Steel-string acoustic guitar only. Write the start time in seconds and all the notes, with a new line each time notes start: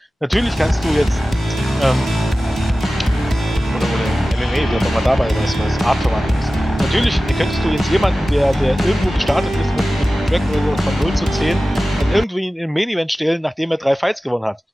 0.33 D2
0.57 A2
0.82 A3
1.07 D3
1.32 E4
1.57 A3
1.81 D3
2.07 E4
2.32 D2
2.56 A2
2.81 A3
3.06 D3
3.31 E4
3.55 A3
3.80 D3
4.06 D2
4.31 D2
4.55 A2
4.80 A2
5.05 D3
5.30 E4
5.54 D3
5.79 A3
6.04 D3
6.29 D2
6.54 A2
6.79 A2
7.03 D3
7.28 E4
7.53 D3
7.78 A3
8.03 G2
8.28 G2
8.53 D3
8.78 G3
9.04 A#3
9.28 G4
9.53 A#3
9.79 D4
10.04 A#3
10.28 G2
10.53 D3
10.77 G3
11.02 A#3
11.26 G4
11.51 A#3
11.75 D4
12.00 A#3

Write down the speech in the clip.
Natürlich kannst du jetzt ähm, oder oder im MMA, bleib mal dabei, weil es artverwandter ist. Natürlich könntest du jetzt jemanden, der der irgendwo gestartet ist mit mit einem Track Record von 0 zu 10, dann irgendwie in im Main Event stellen, nachdem er drei Fights gewonnen hat.